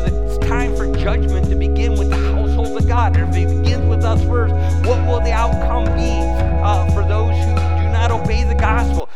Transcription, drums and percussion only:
0.07 kick, shaker
0.42 mid tom
0.60 shaker
0.76 shaker
0.94 mid tom
1.28 shaker
1.43 kick, shaker
1.96 shaker
2.12 cross-stick, shaker
2.65 shaker
2.80 kick, shaker
3.14 mid tom
3.32 shaker
3.48 shaker
3.66 mid tom
4.01 shaker
4.16 kick, shaker
4.70 shaker
4.84 cross-stick, shaker
5.37 shaker
5.52 kick, shaker
5.86 mid tom
6.06 shaker
6.21 shaker
6.40 mid tom
6.73 shaker
6.89 kick, shaker
7.42 shaker
7.57 cross-stick, shaker
8.09 mid tom, shaker
8.25 kick, shaker
8.59 mid tom
8.78 shaker
8.93 shaker

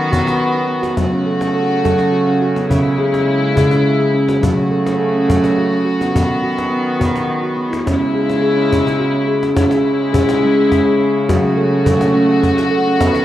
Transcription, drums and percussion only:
0.13 cajon bass
0.27 cajon slap
0.83 cajon slap
0.97 cajon bass, cajon slap
1.12 cajon slap
1.41 cajon slap
1.56 cajon slap
1.71 cajon slap
1.85 cajon bass, cajon slap
1.99 cajon slap
2.56 cajon slap
2.71 cajon bass
3.00 cajon slap
3.14 cajon slap
3.57 cajon bass
3.71 cajon slap
4.29 cajon slap
4.43 cajon bass
4.72 cajon slap
4.87 cajon slap
5.29 cajon bass
5.44 cajon slap
6.01 cajon slap
6.16 cajon bass
6.44 cajon slap
6.58 cajon slap
7.01 cajon bass
7.16 cajon slap
7.73 cajon slap
7.87 cajon bass, cajon slap
8.01 cajon slap
8.29 cajon slap
8.73 cajon bass
8.87 cajon slap
9.01 cajon slap
9.29 cajon slap
9.43 cajon slap
9.57 cajon bass, cajon slap
9.71 cajon slap
9.86 cajon slap
10.14 cajon bass
10.29 cajon slap
10.72 cajon bass, cajon slap
11.01 cajon slap
11.29 cajon bass, cajon slap
11.58 cajon slap
11.86 cajon bass
12.01 cajon slap
12.43 cajon bass, cajon slap
12.58 cajon slap
12.72 cajon slap
13.01 cajon bass, cajon slap
13.15 cajon slap

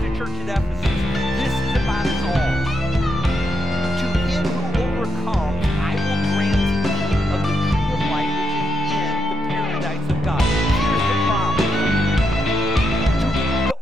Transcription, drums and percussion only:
0.26 open hi-hat
0.56 kick
0.86 kick, open hi-hat
1.45 open hi-hat
1.75 kick
2.05 snare, open hi-hat
2.35 kick
2.65 open hi-hat
2.95 kick
3.25 kick, open hi-hat
3.70 snare
3.84 open hi-hat
4.15 kick
4.44 snare, open hi-hat
4.75 kick
5.05 open hi-hat
5.34 kick
5.64 kick, open hi-hat
6.24 open hi-hat
6.54 kick
6.84 snare, open hi-hat
7.13 kick
7.44 open hi-hat
7.72 kick
9.80 snare
10.10 mid tom
10.24 floor tom
10.40 kick, crash
10.70 kick
10.99 crash
11.58 snare, crash
12.17 kick, crash
12.77 kick, crash
12.92 snare
13.06 kick
13.36 crash

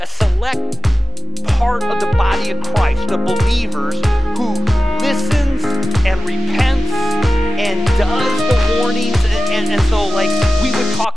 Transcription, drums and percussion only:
0.21 kick, snare, closed hi-hat
0.53 closed hi-hat
0.72 closed hi-hat
0.85 kick, snare, closed hi-hat
1.17 closed hi-hat
1.37 closed hi-hat
1.49 kick, snare, closed hi-hat
1.81 closed hi-hat
2.00 closed hi-hat
2.13 kick
2.32 snare
2.45 closed hi-hat
2.64 closed hi-hat
2.77 kick, snare, closed hi-hat
3.09 closed hi-hat
3.28 closed hi-hat
3.36 closed hi-hat
3.40 kick, snare, closed hi-hat
3.47 closed hi-hat
3.51 closed hi-hat
3.72 closed hi-hat
3.91 closed hi-hat
4.04 kick, snare, closed hi-hat
4.36 closed hi-hat
4.55 closed hi-hat
4.68 kick, snare
5.00 closed hi-hat
5.19 closed hi-hat
5.32 kick, snare, closed hi-hat
5.64 closed hi-hat
5.70 closed hi-hat
5.74 closed hi-hat
5.83 closed hi-hat
5.85 closed hi-hat
5.91 closed hi-hat
5.95 kick, snare, closed hi-hat
6.27 closed hi-hat
6.59 kick, snare, closed hi-hat
7.11 closed hi-hat
7.23 kick, snare
7.65 closed hi-hat
7.87 kick, snare, closed hi-hat
8.19 closed hi-hat
8.30 closed hi-hat
8.38 closed hi-hat
8.40 closed hi-hat
8.51 kick, snare, closed hi-hat
8.57 snare
8.61 snare
8.83 closed hi-hat
9.02 closed hi-hat
9.14 kick, snare, closed hi-hat
9.46 closed hi-hat
9.66 closed hi-hat
9.79 kick, snare
10.30 closed hi-hat
10.33 closed hi-hat
10.37 closed hi-hat
10.39 snare, closed hi-hat
10.43 kick, closed hi-hat
10.52 closed hi-hat
10.57 closed hi-hat
10.74 snare, closed hi-hat
10.94 closed hi-hat

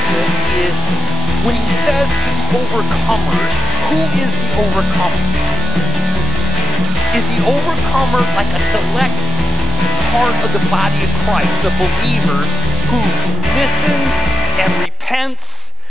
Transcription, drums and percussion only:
0.08 snare
0.28 snare
0.47 kick, crash
0.68 open hi-hat
0.88 snare, open hi-hat
1.08 open hi-hat
1.28 kick, open hi-hat
1.48 kick, open hi-hat
1.69 snare, open hi-hat
1.89 kick, open hi-hat
2.09 kick, open hi-hat
2.30 open hi-hat
2.50 snare, open hi-hat
2.71 open hi-hat
2.91 kick, open hi-hat
3.11 kick, open hi-hat
3.32 snare, open hi-hat
3.52 kick, open hi-hat
3.73 open hi-hat
3.93 open hi-hat
4.13 snare, open hi-hat
4.33 open hi-hat
4.53 kick, open hi-hat
4.74 kick, open hi-hat
4.94 snare, open hi-hat
5.14 kick, open hi-hat
5.35 kick, open hi-hat
5.55 open hi-hat
5.75 snare, open hi-hat
5.95 open hi-hat
6.15 kick, open hi-hat
6.36 kick, open hi-hat
6.57 snare
6.78 snare
6.96 kick, crash
7.17 open hi-hat
7.37 snare, open hi-hat
7.58 open hi-hat
7.78 kick, open hi-hat
7.98 kick, open hi-hat
8.18 snare, open hi-hat
8.39 kick, open hi-hat
8.59 kick, open hi-hat
8.79 open hi-hat
9.00 snare, open hi-hat
9.20 open hi-hat
9.40 kick, open hi-hat
9.60 kick, open hi-hat
9.80 snare, open hi-hat
10.01 kick, crash
10.41 open hi-hat
10.62 snare, open hi-hat
10.81 open hi-hat
11.02 kick, open hi-hat
11.22 kick, open hi-hat
11.42 snare, open hi-hat
11.62 kick, open hi-hat
11.83 kick, open hi-hat
12.03 open hi-hat
12.23 snare, open hi-hat
12.43 open hi-hat
12.64 kick, open hi-hat
12.84 kick, open hi-hat
13.04 snare, open hi-hat
13.26 snare
13.45 kick, crash
13.86 snare, open hi-hat
14.06 kick
14.26 kick, open hi-hat
14.66 snare, open hi-hat

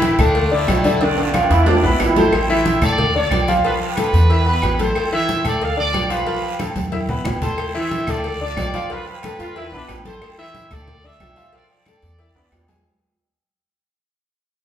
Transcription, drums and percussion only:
0.02 cowbell, high conga, low timbale, low agogo, short guiro
0.19 cowbell, high conga, low conga, low agogo, short guiro, claves
0.35 cowbell, high conga, long guiro
0.52 high conga
0.68 cowbell, high conga, low timbale, low agogo, short guiro, claves
0.84 cowbell, high conga, low agogo, short guiro
1.01 cowbell, high conga, high timbale, long guiro
1.18 high conga, high timbale, low agogo
1.34 cowbell, high conga, low agogo, short guiro, claves
1.51 cowbell, high timbale, short guiro
1.66 cowbell, high conga, low timbale, low agogo, long guiro
1.84 high conga, low timbale
2.00 cowbell, high conga, low timbale, low agogo, short guiro, claves
2.16 cowbell, high conga, low timbale, low agogo, short guiro
2.32 cowbell, high conga, low agogo, long guiro, claves
2.49 high conga
2.65 cowbell, high conga, low timbale, low agogo, short guiro
2.82 cowbell, high conga, low conga, low agogo, short guiro, claves
2.98 cowbell, high conga, low conga, long guiro
3.15 high conga
3.31 cowbell, high conga, low timbale, low agogo, short guiro, claves
3.48 cowbell, high conga, low agogo, short guiro
3.64 cowbell, high conga, long guiro
3.81 high conga, low agogo
3.97 cowbell, high conga, low timbale, low agogo, short guiro, claves
4.14 cowbell, short guiro
4.30 cowbell, high conga, low agogo, long guiro
4.47 high conga
4.62 cowbell, high conga, low timbale, low agogo, short guiro, claves
4.79 cowbell, high conga, low agogo, short guiro
4.95 cowbell, high conga, low agogo, long guiro, claves
5.13 high conga
5.28 cowbell, high conga, low timbale, low agogo, short guiro
5.44 cowbell, high conga, low conga, low agogo, short guiro, claves
5.61 cowbell, high conga, long guiro
5.78 high conga
5.94 cowbell, high conga, low timbale, low agogo, short guiro, claves
6.10 cowbell, low agogo, short guiro
6.26 cowbell, high conga, long guiro
6.43 high conga, low agogo
6.59 cowbell, high conga, low timbale, low agogo, short guiro, claves
6.76 cowbell, high conga, short guiro
6.92 cowbell, high conga, low agogo, long guiro
7.09 low conga
7.25 cowbell, low conga, low timbale, low agogo, short guiro, claves
7.42 cowbell, low conga, low agogo, short guiro
7.58 cowbell, high conga, low agogo, long guiro, claves
7.75 high conga
7.91 cowbell, high conga, low timbale, low agogo, short guiro
8.07 cowbell, high conga, low conga, low agogo, short guiro, claves
8.24 cowbell, high conga, long guiro
8.41 high conga
8.57 cowbell, high conga, low timbale, low agogo, short guiro, claves
8.74 cowbell, high conga, low agogo, short guiro
8.90 cowbell, high conga, long guiro
9.06 high conga, low agogo
9.23 cowbell, high conga, low timbale, low agogo, short guiro, claves
9.40 cowbell, short guiro
9.56 cowbell, high conga, low agogo, long guiro
9.73 high conga
9.88 cowbell, high conga, low timbale, low agogo, short guiro, claves
10.05 cowbell, high conga, low agogo, short guiro
10.22 cowbell, high conga, low agogo, long guiro, claves
10.38 high conga
10.55 cowbell, high conga, low timbale, low agogo, short guiro
10.71 cowbell, high conga, low conga, low agogo, short guiro, claves
10.87 cowbell, high conga, low conga, long guiro
11.04 high conga
11.20 cowbell, high conga, low timbale, low agogo, short guiro, claves
11.36 cowbell, low agogo, short guiro
11.53 cowbell, high conga, long guiro
11.70 high conga, low agogo
11.86 cowbell, high conga, low timbale, low agogo, short guiro, claves
12.02 cowbell, short guiro
12.19 cowbell, low agogo, long guiro
12.36 high conga, high timbale
12.52 cowbell, high conga, low timbale, low agogo, short guiro, claves
12.68 cowbell, high conga, low timbale, low agogo, short guiro

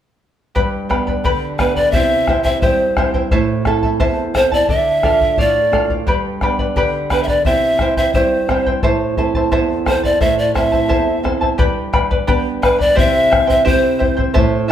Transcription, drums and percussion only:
0.56 bombo low
0.91 bombo rim, bombo low
1.08 bombo low
1.25 bombo low
1.59 bombo rim, bombo low
1.76 bombo low
1.93 bombo low
2.28 bombo rim, bombo low
2.45 bombo low
2.62 bombo low
2.97 bombo rim, bombo low
3.14 bombo low
3.31 bombo low
3.65 bombo rim, bombo low
3.83 bombo low
4.00 bombo low
4.35 bombo rim, bombo low
4.52 bombo low
4.69 bombo low
5.03 bombo rim, bombo low
5.21 bombo low
5.38 bombo low
5.73 bombo rim, bombo low
5.90 bombo low
6.07 bombo low
6.41 bombo rim, bombo low
6.59 bombo low
6.76 bombo low
7.10 bombo rim, bombo low
7.28 bombo low
7.45 bombo low
7.79 bombo rim, bombo low
7.97 bombo low
8.14 bombo low
8.49 bombo rim, bombo low
8.66 bombo low
8.83 bombo low
9.17 bombo low
9.34 bombo low
9.52 bombo low
9.86 bombo rim, bombo low
10.04 bombo low
10.21 bombo low
10.55 bombo rim, bombo low
10.73 bombo low
10.90 bombo low
11.25 bombo rim, bombo low
11.42 bombo low
11.59 bombo low
11.94 bombo rim, bombo low
12.11 bombo low
12.28 bombo low
12.63 bombo rim, bombo low
12.80 bombo low
12.98 bombo low
13.33 bombo rim, bombo low
13.50 bombo low
13.67 bombo low
14.01 bombo low
14.19 bombo low
14.36 bombo low

